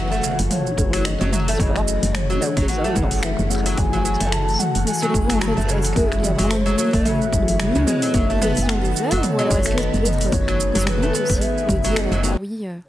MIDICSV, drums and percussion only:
0, 0, Header, 1, 2, 480
1, 0, Start_track
1, 0, Tempo, 545455
1, 1405, Time_signature, 4, 2, 24, 8
1, 10889, End_track
2, 0, Start_track
2, 0, Title_t, "Drums"
2, 107, Note_on_c, 9, 82, 21
2, 195, Note_off_c, 9, 82, 0
2, 209, Note_on_c, 9, 82, 87
2, 297, Note_off_c, 9, 82, 0
2, 342, Note_on_c, 9, 46, 57
2, 347, Note_on_c, 9, 82, 31
2, 430, Note_off_c, 9, 46, 0
2, 435, Note_off_c, 9, 82, 0
2, 447, Note_on_c, 9, 45, 77
2, 447, Note_on_c, 9, 46, 44
2, 452, Note_on_c, 9, 82, 44
2, 535, Note_off_c, 9, 45, 0
2, 535, Note_off_c, 9, 46, 0
2, 540, Note_off_c, 9, 82, 0
2, 586, Note_on_c, 9, 82, 23
2, 674, Note_off_c, 9, 82, 0
2, 685, Note_on_c, 9, 36, 97
2, 688, Note_on_c, 9, 82, 81
2, 773, Note_off_c, 9, 36, 0
2, 776, Note_off_c, 9, 82, 0
2, 821, Note_on_c, 9, 26, 33
2, 821, Note_on_c, 9, 46, 61
2, 826, Note_on_c, 9, 82, 34
2, 909, Note_off_c, 9, 26, 0
2, 909, Note_off_c, 9, 46, 0
2, 914, Note_off_c, 9, 82, 0
2, 924, Note_on_c, 9, 26, 102
2, 924, Note_on_c, 9, 46, 46
2, 929, Note_on_c, 9, 82, 46
2, 1012, Note_off_c, 9, 26, 0
2, 1012, Note_off_c, 9, 46, 0
2, 1017, Note_off_c, 9, 82, 0
2, 1068, Note_on_c, 9, 82, 22
2, 1156, Note_off_c, 9, 82, 0
2, 1167, Note_on_c, 9, 45, 76
2, 1172, Note_on_c, 9, 82, 73
2, 1255, Note_off_c, 9, 45, 0
2, 1260, Note_off_c, 9, 82, 0
2, 1303, Note_on_c, 9, 46, 61
2, 1308, Note_on_c, 9, 82, 35
2, 1391, Note_off_c, 9, 46, 0
2, 1396, Note_off_c, 9, 82, 0
2, 1405, Note_on_c, 9, 36, 119
2, 1408, Note_on_c, 9, 46, 47
2, 1413, Note_on_c, 9, 82, 46
2, 1493, Note_off_c, 9, 36, 0
2, 1496, Note_off_c, 9, 46, 0
2, 1501, Note_off_c, 9, 82, 0
2, 1545, Note_on_c, 9, 26, 32
2, 1550, Note_on_c, 9, 82, 23
2, 1633, Note_off_c, 9, 26, 0
2, 1638, Note_off_c, 9, 82, 0
2, 1653, Note_on_c, 9, 82, 87
2, 1741, Note_off_c, 9, 82, 0
2, 1786, Note_on_c, 9, 46, 53
2, 1791, Note_on_c, 9, 82, 33
2, 1874, Note_off_c, 9, 46, 0
2, 1879, Note_off_c, 9, 82, 0
2, 1889, Note_on_c, 9, 26, 98
2, 1889, Note_on_c, 9, 45, 75
2, 1889, Note_on_c, 9, 46, 45
2, 1894, Note_on_c, 9, 82, 46
2, 1977, Note_off_c, 9, 26, 0
2, 1977, Note_off_c, 9, 45, 0
2, 1977, Note_off_c, 9, 46, 0
2, 1982, Note_off_c, 9, 82, 0
2, 2029, Note_on_c, 9, 82, 23
2, 2117, Note_off_c, 9, 82, 0
2, 2130, Note_on_c, 9, 82, 91
2, 2218, Note_off_c, 9, 82, 0
2, 2260, Note_on_c, 9, 36, 104
2, 2260, Note_on_c, 9, 46, 54
2, 2265, Note_on_c, 9, 82, 32
2, 2348, Note_off_c, 9, 36, 0
2, 2348, Note_off_c, 9, 46, 0
2, 2353, Note_off_c, 9, 82, 0
2, 2360, Note_on_c, 9, 46, 43
2, 2365, Note_on_c, 9, 82, 41
2, 2448, Note_off_c, 9, 46, 0
2, 2453, Note_off_c, 9, 82, 0
2, 2504, Note_on_c, 9, 82, 25
2, 2592, Note_off_c, 9, 82, 0
2, 2600, Note_on_c, 9, 45, 81
2, 2605, Note_on_c, 9, 36, 103
2, 2605, Note_on_c, 9, 82, 79
2, 2688, Note_off_c, 9, 45, 0
2, 2693, Note_off_c, 9, 36, 0
2, 2693, Note_off_c, 9, 82, 0
2, 2737, Note_on_c, 9, 46, 60
2, 2742, Note_on_c, 9, 82, 37
2, 2825, Note_off_c, 9, 46, 0
2, 2830, Note_off_c, 9, 82, 0
2, 2840, Note_on_c, 9, 26, 103
2, 2840, Note_on_c, 9, 46, 44
2, 2845, Note_on_c, 9, 82, 49
2, 2928, Note_off_c, 9, 26, 0
2, 2928, Note_off_c, 9, 46, 0
2, 2933, Note_off_c, 9, 82, 0
2, 2984, Note_on_c, 9, 82, 23
2, 3072, Note_off_c, 9, 82, 0
2, 3087, Note_on_c, 9, 82, 76
2, 3175, Note_off_c, 9, 82, 0
2, 3219, Note_on_c, 9, 46, 56
2, 3224, Note_on_c, 9, 82, 36
2, 3307, Note_off_c, 9, 46, 0
2, 3312, Note_off_c, 9, 82, 0
2, 3322, Note_on_c, 9, 45, 78
2, 3322, Note_on_c, 9, 46, 43
2, 3324, Note_on_c, 9, 36, 127
2, 3327, Note_on_c, 9, 82, 47
2, 3410, Note_off_c, 9, 45, 0
2, 3410, Note_off_c, 9, 46, 0
2, 3412, Note_off_c, 9, 36, 0
2, 3415, Note_off_c, 9, 82, 0
2, 3463, Note_on_c, 9, 82, 24
2, 3551, Note_off_c, 9, 82, 0
2, 3567, Note_on_c, 9, 82, 78
2, 3655, Note_off_c, 9, 82, 0
2, 3700, Note_on_c, 9, 46, 53
2, 3706, Note_on_c, 9, 82, 35
2, 3788, Note_off_c, 9, 46, 0
2, 3794, Note_off_c, 9, 82, 0
2, 3804, Note_on_c, 9, 26, 100
2, 3804, Note_on_c, 9, 46, 43
2, 3809, Note_on_c, 9, 82, 45
2, 3892, Note_off_c, 9, 26, 0
2, 3892, Note_off_c, 9, 46, 0
2, 3897, Note_off_c, 9, 82, 0
2, 3946, Note_on_c, 9, 82, 22
2, 4034, Note_off_c, 9, 82, 0
2, 4044, Note_on_c, 9, 45, 79
2, 4049, Note_on_c, 9, 82, 86
2, 4132, Note_off_c, 9, 45, 0
2, 4137, Note_off_c, 9, 82, 0
2, 4181, Note_on_c, 9, 46, 51
2, 4186, Note_on_c, 9, 82, 33
2, 4269, Note_off_c, 9, 46, 0
2, 4274, Note_off_c, 9, 82, 0
2, 4285, Note_on_c, 9, 46, 41
2, 4290, Note_on_c, 9, 82, 44
2, 4373, Note_off_c, 9, 46, 0
2, 4378, Note_off_c, 9, 82, 0
2, 4426, Note_on_c, 9, 82, 24
2, 4514, Note_off_c, 9, 82, 0
2, 4525, Note_on_c, 9, 36, 109
2, 4530, Note_on_c, 9, 82, 84
2, 4613, Note_off_c, 9, 36, 0
2, 4618, Note_off_c, 9, 82, 0
2, 4662, Note_on_c, 9, 26, 34
2, 4662, Note_on_c, 9, 46, 54
2, 4667, Note_on_c, 9, 82, 35
2, 4750, Note_off_c, 9, 26, 0
2, 4750, Note_off_c, 9, 46, 0
2, 4755, Note_off_c, 9, 82, 0
2, 4764, Note_on_c, 9, 26, 110
2, 4764, Note_on_c, 9, 45, 76
2, 4764, Note_on_c, 9, 46, 44
2, 4770, Note_on_c, 9, 82, 46
2, 4852, Note_off_c, 9, 26, 0
2, 4852, Note_off_c, 9, 45, 0
2, 4852, Note_off_c, 9, 46, 0
2, 4858, Note_off_c, 9, 82, 0
2, 4906, Note_on_c, 9, 82, 24
2, 4994, Note_off_c, 9, 82, 0
2, 5009, Note_on_c, 9, 82, 82
2, 5097, Note_off_c, 9, 82, 0
2, 5144, Note_on_c, 9, 46, 53
2, 5149, Note_on_c, 9, 82, 34
2, 5232, Note_off_c, 9, 46, 0
2, 5237, Note_off_c, 9, 82, 0
2, 5245, Note_on_c, 9, 36, 122
2, 5247, Note_on_c, 9, 46, 44
2, 5252, Note_on_c, 9, 82, 45
2, 5333, Note_off_c, 9, 36, 0
2, 5335, Note_off_c, 9, 46, 0
2, 5340, Note_off_c, 9, 82, 0
2, 5383, Note_on_c, 9, 26, 31
2, 5388, Note_on_c, 9, 82, 25
2, 5471, Note_off_c, 9, 26, 0
2, 5476, Note_off_c, 9, 82, 0
2, 5487, Note_on_c, 9, 45, 77
2, 5492, Note_on_c, 9, 82, 79
2, 5575, Note_off_c, 9, 45, 0
2, 5580, Note_off_c, 9, 82, 0
2, 5624, Note_on_c, 9, 46, 52
2, 5629, Note_on_c, 9, 82, 31
2, 5712, Note_off_c, 9, 46, 0
2, 5717, Note_off_c, 9, 82, 0
2, 5725, Note_on_c, 9, 26, 97
2, 5725, Note_on_c, 9, 46, 41
2, 5730, Note_on_c, 9, 82, 47
2, 5813, Note_off_c, 9, 26, 0
2, 5813, Note_off_c, 9, 46, 0
2, 5818, Note_off_c, 9, 82, 0
2, 5867, Note_on_c, 9, 82, 22
2, 5955, Note_off_c, 9, 82, 0
2, 5972, Note_on_c, 9, 82, 89
2, 6060, Note_off_c, 9, 82, 0
2, 6102, Note_on_c, 9, 36, 106
2, 6103, Note_on_c, 9, 46, 55
2, 6108, Note_on_c, 9, 82, 34
2, 6190, Note_off_c, 9, 36, 0
2, 6191, Note_off_c, 9, 46, 0
2, 6196, Note_off_c, 9, 82, 0
2, 6208, Note_on_c, 9, 45, 74
2, 6208, Note_on_c, 9, 46, 38
2, 6213, Note_on_c, 9, 82, 46
2, 6296, Note_off_c, 9, 45, 0
2, 6296, Note_off_c, 9, 46, 0
2, 6301, Note_off_c, 9, 82, 0
2, 6350, Note_on_c, 9, 82, 23
2, 6438, Note_off_c, 9, 82, 0
2, 6446, Note_on_c, 9, 36, 100
2, 6453, Note_on_c, 9, 82, 88
2, 6534, Note_off_c, 9, 36, 0
2, 6541, Note_off_c, 9, 82, 0
2, 6583, Note_on_c, 9, 46, 55
2, 6588, Note_on_c, 9, 82, 38
2, 6671, Note_off_c, 9, 46, 0
2, 6676, Note_off_c, 9, 82, 0
2, 6684, Note_on_c, 9, 26, 100
2, 6684, Note_on_c, 9, 46, 43
2, 6689, Note_on_c, 9, 82, 44
2, 6772, Note_off_c, 9, 26, 0
2, 6772, Note_off_c, 9, 46, 0
2, 6777, Note_off_c, 9, 82, 0
2, 6822, Note_on_c, 9, 82, 25
2, 6910, Note_off_c, 9, 82, 0
2, 6925, Note_on_c, 9, 45, 71
2, 6930, Note_on_c, 9, 82, 78
2, 7013, Note_off_c, 9, 45, 0
2, 7018, Note_off_c, 9, 82, 0
2, 7060, Note_on_c, 9, 46, 54
2, 7065, Note_on_c, 9, 82, 37
2, 7148, Note_off_c, 9, 46, 0
2, 7153, Note_off_c, 9, 82, 0
2, 7162, Note_on_c, 9, 46, 42
2, 7165, Note_on_c, 9, 36, 116
2, 7167, Note_on_c, 9, 82, 47
2, 7250, Note_off_c, 9, 46, 0
2, 7253, Note_off_c, 9, 36, 0
2, 7255, Note_off_c, 9, 82, 0
2, 7306, Note_on_c, 9, 82, 22
2, 7394, Note_off_c, 9, 82, 0
2, 7405, Note_on_c, 9, 45, 84
2, 7410, Note_on_c, 9, 82, 79
2, 7493, Note_off_c, 9, 45, 0
2, 7498, Note_off_c, 9, 82, 0
2, 7541, Note_on_c, 9, 46, 49
2, 7546, Note_on_c, 9, 82, 32
2, 7629, Note_off_c, 9, 46, 0
2, 7634, Note_off_c, 9, 82, 0
2, 7647, Note_on_c, 9, 26, 96
2, 7647, Note_on_c, 9, 46, 44
2, 7652, Note_on_c, 9, 82, 43
2, 7735, Note_off_c, 9, 26, 0
2, 7735, Note_off_c, 9, 46, 0
2, 7740, Note_off_c, 9, 82, 0
2, 7787, Note_on_c, 9, 82, 22
2, 7875, Note_off_c, 9, 82, 0
2, 7889, Note_on_c, 9, 82, 83
2, 7977, Note_off_c, 9, 82, 0
2, 8017, Note_on_c, 9, 46, 49
2, 8022, Note_on_c, 9, 82, 32
2, 8105, Note_off_c, 9, 46, 0
2, 8110, Note_off_c, 9, 82, 0
2, 8124, Note_on_c, 9, 45, 75
2, 8124, Note_on_c, 9, 46, 41
2, 8129, Note_on_c, 9, 82, 44
2, 8212, Note_off_c, 9, 45, 0
2, 8212, Note_off_c, 9, 46, 0
2, 8217, Note_off_c, 9, 82, 0
2, 8265, Note_on_c, 9, 82, 23
2, 8353, Note_off_c, 9, 82, 0
2, 8366, Note_on_c, 9, 36, 96
2, 8367, Note_on_c, 9, 82, 80
2, 8454, Note_off_c, 9, 36, 0
2, 8455, Note_off_c, 9, 82, 0
2, 8499, Note_on_c, 9, 26, 32
2, 8499, Note_on_c, 9, 46, 53
2, 8504, Note_on_c, 9, 82, 35
2, 8587, Note_off_c, 9, 26, 0
2, 8587, Note_off_c, 9, 46, 0
2, 8592, Note_off_c, 9, 82, 0
2, 8604, Note_on_c, 9, 26, 92
2, 8604, Note_on_c, 9, 46, 46
2, 8609, Note_on_c, 9, 82, 44
2, 8692, Note_off_c, 9, 26, 0
2, 8692, Note_off_c, 9, 46, 0
2, 8697, Note_off_c, 9, 82, 0
2, 8745, Note_on_c, 9, 82, 22
2, 8833, Note_off_c, 9, 82, 0
2, 8844, Note_on_c, 9, 45, 75
2, 8849, Note_on_c, 9, 82, 73
2, 8932, Note_off_c, 9, 45, 0
2, 8937, Note_off_c, 9, 82, 0
2, 8984, Note_on_c, 9, 46, 53
2, 8989, Note_on_c, 9, 82, 35
2, 9072, Note_off_c, 9, 46, 0
2, 9077, Note_off_c, 9, 82, 0
2, 9084, Note_on_c, 9, 46, 44
2, 9086, Note_on_c, 9, 36, 114
2, 9089, Note_on_c, 9, 82, 47
2, 9172, Note_off_c, 9, 46, 0
2, 9174, Note_off_c, 9, 36, 0
2, 9177, Note_off_c, 9, 82, 0
2, 9223, Note_on_c, 9, 26, 30
2, 9228, Note_on_c, 9, 82, 23
2, 9311, Note_off_c, 9, 26, 0
2, 9316, Note_off_c, 9, 82, 0
2, 9331, Note_on_c, 9, 82, 77
2, 9419, Note_off_c, 9, 82, 0
2, 9463, Note_on_c, 9, 46, 53
2, 9468, Note_on_c, 9, 82, 31
2, 9551, Note_off_c, 9, 46, 0
2, 9556, Note_off_c, 9, 82, 0
2, 9564, Note_on_c, 9, 26, 98
2, 9564, Note_on_c, 9, 45, 80
2, 9564, Note_on_c, 9, 46, 47
2, 9569, Note_on_c, 9, 82, 43
2, 9652, Note_off_c, 9, 26, 0
2, 9652, Note_off_c, 9, 45, 0
2, 9652, Note_off_c, 9, 46, 0
2, 9657, Note_off_c, 9, 82, 0
2, 9705, Note_on_c, 9, 82, 20
2, 9793, Note_off_c, 9, 82, 0
2, 9811, Note_on_c, 9, 82, 82
2, 9899, Note_off_c, 9, 82, 0
2, 9940, Note_on_c, 9, 46, 57
2, 9941, Note_on_c, 9, 36, 101
2, 9945, Note_on_c, 9, 82, 32
2, 10028, Note_off_c, 9, 46, 0
2, 10029, Note_off_c, 9, 36, 0
2, 10033, Note_off_c, 9, 82, 0
2, 10044, Note_on_c, 9, 46, 44
2, 10050, Note_on_c, 9, 82, 41
2, 10132, Note_off_c, 9, 46, 0
2, 10138, Note_off_c, 9, 82, 0
2, 10188, Note_on_c, 9, 82, 23
2, 10276, Note_off_c, 9, 82, 0
2, 10285, Note_on_c, 9, 36, 94
2, 10285, Note_on_c, 9, 45, 85
2, 10290, Note_on_c, 9, 82, 76
2, 10373, Note_off_c, 9, 36, 0
2, 10373, Note_off_c, 9, 45, 0
2, 10378, Note_off_c, 9, 82, 0
2, 10424, Note_on_c, 9, 46, 55
2, 10429, Note_on_c, 9, 82, 33
2, 10512, Note_off_c, 9, 46, 0
2, 10517, Note_off_c, 9, 82, 0
2, 10528, Note_on_c, 9, 26, 97
2, 10528, Note_on_c, 9, 46, 46
2, 10533, Note_on_c, 9, 82, 45
2, 10616, Note_off_c, 9, 26, 0
2, 10616, Note_off_c, 9, 46, 0
2, 10621, Note_off_c, 9, 82, 0
2, 10669, Note_on_c, 9, 82, 22
2, 10757, Note_off_c, 9, 82, 0
2, 10772, Note_on_c, 9, 82, 74
2, 10860, Note_off_c, 9, 82, 0
2, 10889, End_track
0, 0, End_of_file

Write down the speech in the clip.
de harcèlement de rue ou dans les transports, là où les hommes n'en font que très rarement l'expérience. Mais selon vous, en fait, est-ce qu'il y a vraiment une, minimisation des hommes ou alors est-ce que peut-être euh, ils ont honte aussi de dire ah oui,